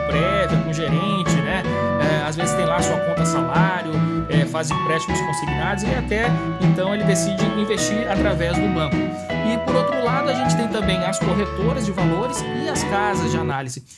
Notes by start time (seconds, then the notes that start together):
0.10 C#2 C#3 E3 A3 C#4 G#4 C#5 E5, kick, ride
0.49 G#1 C#3 E3 A3 C#4 G#4, kick, snare, hi-hat pedal, ride
0.74 ride
0.87 A1 C#3 E3 A3 C#4 G#4, kick, ride
0.94 D5
1.25 G#1 C#3 E3 A3 C#4 G#4 A4 C#5, kick, snare, hi-hat pedal, ride
1.50 kick
1.64 F#1 D3 F#3 A3 D4 F#4 B4 D5, kick, ride
2.02 A1 D3 F#3 A3 D4 F#4 B4, kick, snare, hi-hat pedal, ride
2.06 C#5
2.27 ride
2.40 B1 D3 F#3 A3 D4 F#4 B4 D5 F#5, kick, ride
2.78 F#2 D3 F#3 A3 D4 F#4 B4 D5 F#5, kick, snare, hi-hat pedal, ride
3.16 E2 E3 A3 D4 E4 A4 B4 E5, kick, ride
3.54 G#2 E3 A3 D4 E4 A4, kick, snare, hi-hat pedal, ride
3.79 ride
3.92 A2 E3 A3 D4 E4 A4, kick, snare, ride
4.18 kick
4.31 B2 E3 A3 D4 E4 A4, snare, hi-hat pedal, ride
4.56 ride
4.70 F#2 D3 F#3 A3 C#4 F#4 A5 C#6, kick, ride
4.95 muted upright bass stroke
5.08 E2 D3 F#3 A3 C#4 F#4 G#5 B5, kick, snare, hi-hat pedal, ride
5.33 ride
5.46 C#2 D3 F#3 A3 C#4 F#4 F#5 A5, kick, ride
5.84 B1 D3 F#3 A3 C#4 F#4, kick, snare, hi-hat pedal, ride
6.10 ride
6.23 A1 E3 G3 C#4 E4 A4 C#5 F#5, kick, ride
6.61 G1 E3 G3 C#4 E4 A4, kick, snare, hi-hat pedal, ride
6.87 C#5 E5
6.99 A1 E3 G3 C#4 E4 A4, kick, ride
7.38 A#1 E3 G3 C#4 E4 A4 C#5, kick, snare, hi-hat pedal, ride
7.76 B1 B2 F#3 A3 D#4 F#4 B4 D#5, kick, ride
8.14 C#2 B2 F#3 A3 D#4 F#4, kick, snare, hi-hat pedal, ride
8.53 D#2 B2 F#3 A3 D#4 F#4 D#5 F#5, kick, ride
8.91 F#2 B2 F#3 A3 D#4 F#4, kick, snare, hi-hat pedal, ride
9.29 E2 E3 B3 D4 G#4 B4 E5, kick, ride
9.67 G#2 E3 B3 D4 G#4 B4 D5, kick, snare, hi-hat pedal, ride
9.92 C#5 E5, ride
10.05 A2 E3 B3 D4 G#4 D5 F#5, kick, ride
10.29 E5 G#5
10.44 G#2 E3 B3 D4 G#4, hi-hat pedal
10.57 snare
10.69 muted upright bass stroke, snare
10.82 E2 C#3 E3 A3 C#4 A4 C#5 E5, kick, crash
11.21 D2 C#3 E3 A3 C#4 A4 C#5, kick, snare, hi-hat pedal, ride
11.46 ride
11.59 C#2 C#3 E3 A3 C#4 A4, kick
11.98 B1 C#3 E3 A3 C#4 E4 A4 B4, kick, snare, hi-hat pedal, ride
12.23 ride
12.36 A1 D3 A3 D4 F#4 A4, kick, ride
12.74 E1 D3 A3 D4 F#4 A4 B4, kick, snare, hi-hat pedal, ride
13.13 F#1 D3 A3 D4 F#4 A4, kick, ride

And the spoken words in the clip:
prévia com o gerente, né? É, às vezes tem lá sua conta salário, é, faz empréstimos consignados e até então ele decide investir através do banco. E por outro lado, a gente tem também as corretoras de valores e as casas de análise.